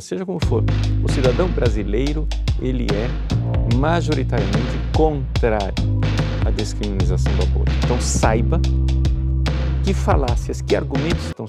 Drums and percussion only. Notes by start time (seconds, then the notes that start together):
0.42 kick, closed hi-hat
0.68 snare
0.83 closed hi-hat
1.09 snare
1.24 snare, closed hi-hat
1.66 kick, closed hi-hat
2.07 closed hi-hat
2.31 closed hi-hat
2.48 kick, closed hi-hat
2.89 snare, closed hi-hat
3.30 closed hi-hat
3.54 kick
3.71 kick, closed hi-hat
4.12 closed hi-hat
4.38 snare
4.53 snare, closed hi-hat
4.94 kick, closed hi-hat
5.36 kick, closed hi-hat
5.60 closed hi-hat
5.77 closed hi-hat
6.03 snare
6.18 snare, closed hi-hat
6.42 kick
6.59 closed hi-hat
6.83 closed hi-hat
7.00 kick, closed hi-hat
7.26 snare
7.41 closed hi-hat
7.67 snare
7.82 snare, closed hi-hat
8.23 kick, closed hi-hat
8.64 closed hi-hat
8.88 closed hi-hat
9.05 kick, closed hi-hat
9.46 snare, closed hi-hat
9.87 closed hi-hat
10.12 kick
10.28 kick, closed hi-hat
10.70 closed hi-hat
10.95 snare
11.10 snare, closed hi-hat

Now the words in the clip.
seja como for, o cidadão brasileiro, ele é majoritariamente contrário à descriminalização do aborto. Então saiba que falácias, que argumentos estão